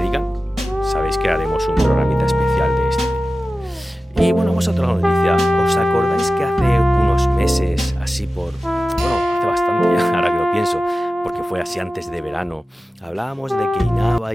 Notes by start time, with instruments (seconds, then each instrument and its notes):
Already playing: upright bass G1, upright piano F3 G3 A#3 D4 G4, flugelhorn F4
0.57 brush sweep, snare, hi-hat pedal
0.63 flugelhorn G4
1.46 flugelhorn A4
1.77 upright bass C2, upright piano E3 A#3 C4 D#4 G#4, brush sweep, snare
1.84 flugelhorn A#4
2.98 brush sweep, snare, hi-hat pedal
4.16 upright bass F2, upright piano F3 A3 C4 E5, brush sweep
4.21 upright piano A4
5.03 flugelhorn G4
5.38 brush sweep, snare, hi-hat pedal
6.18 snare
6.58 upright bass C2, flugelhorn F4, brush sweep
7.40 upright piano C4 D4 A4
7.78 brush sweep, snare, hi-hat pedal
8.64 flugelhorn E4
8.98 flugelhorn F4, kick, crash
9.78 upright piano F3 A3 C4
9.82 upright piano A4 E5
13.50 flugelhorn G4
13.80 upright bass A#1, brush sweep
13.87 flugelhorn F4